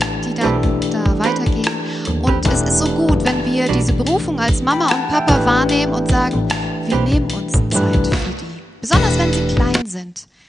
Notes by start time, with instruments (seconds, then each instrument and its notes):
Already playing: tine electric piano E3 A3 D4 G4 B4
0.01 cross-stick, closed hi-hat
0.41 double bass B1, tine electric piano E3 A3 D4 G4, hollow-body jazz guitar C4 G4 B4, closed hi-hat
0.45 tine electric piano A4
0.63 kick, closed hi-hat
0.82 closed hi-hat
1.06 kick
1.24 hollow-body jazz guitar C4 G4 B4, closed hi-hat
1.46 kick, closed hi-hat
1.64 cross-stick, closed hi-hat
2.05 double bass D#2, closed hi-hat
2.27 hollow-body jazz guitar C4 G4 B4, kick
2.44 double bass E1, tine electric piano E3 A3 D4 G4, kick, closed hi-hat
2.48 tine electric piano B4
2.86 closed hi-hat
3.09 double bass F#1, kick
3.26 cross-stick, closed hi-hat
3.66 double bass B1, hollow-body jazz guitar G3 D4 F#4, closed hi-hat
3.88 kick, closed hi-hat
4.07 closed hi-hat
4.48 kick, closed hi-hat
4.71 tine electric piano G5 B5, closed hi-hat
4.88 tine electric piano F#5 A5, cross-stick, closed hi-hat
5.13 tine electric piano E5 G5
5.28 double bass A1, tine electric piano E3 A3 D4 G4, kick, closed hi-hat
5.32 tine electric piano B4
5.69 closed hi-hat
6.09 kick, closed hi-hat
6.31 double bass A1, closed hi-hat
6.50 cross-stick, closed hi-hat
6.90 double bass B1, hollow-body jazz guitar C4 G4 B4, closed hi-hat
7.12 kick
7.30 closed hi-hat
7.54 double bass A2, kick
7.71 double bass G2, tine electric piano E3 A3 D4 G4, closed hi-hat
7.76 tine electric piano B4
7.93 double bass C2, kick, closed hi-hat
8.12 kick, snare
8.92 double bass E1, tine electric piano E3 A3 D4 G4, kick, closed hi-hat, crash
8.97 tine electric piano B4
9.33 closed hi-hat
9.57 kick
9.74 snare, closed hi-hat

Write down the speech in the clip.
die dann da weitergehen. Und es ist so gut, wenn wir diese Berufung als Mama und Papa wahrnehmen und sagen, wir nehmen uns Zeit für die. Besonders wenn sie klein sind.